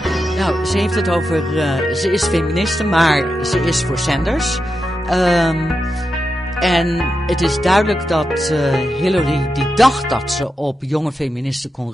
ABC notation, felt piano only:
X:1
M:4/4
L:1/8
Q:1/4=69
K:Ebm
V:1 name="Felt piano"
G G3 B A2 G- | G4- G z3 | z A2 B A2 A2 |]